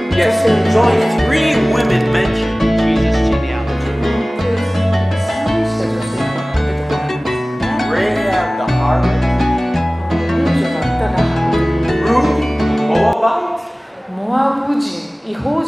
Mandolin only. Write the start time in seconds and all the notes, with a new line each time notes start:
0.12 E4
0.47 F#4
0.65 F#4
0.84 A4
1.02 G#4
1.19 F#4
1.36 E4
1.54 F#4
2.25 C#4
2.42 D4
2.61 E4
2.79 F#4
2.96 E4
3.14 F#4
3.32 F4
3.86 C#4
4.04 C#4
4.41 C#4
4.58 D4
4.76 E4
4.94 F#4
5.12 E4
5.30 G#4
5.48 A4
6.02 C#5
6.20 E5
6.38 E5
6.56 F#5
6.92 F#5
7.10 A5
7.26 B5
7.62 A5
7.79 F#5
8.16 E5
8.34 A5
8.68 F#5
9.23 G#5
9.41 G#5
9.58 F#5
9.75 G#5
10.11 E5
10.29 C#5
10.47 E5
10.65 E5
10.82 F#5
11.18 E5
11.36 G#5
11.54 B5
11.85 G#5
11.89 A5
12.07 F#5
12.42 D5
12.59 F#5
12.77 F#5
12.95 G#5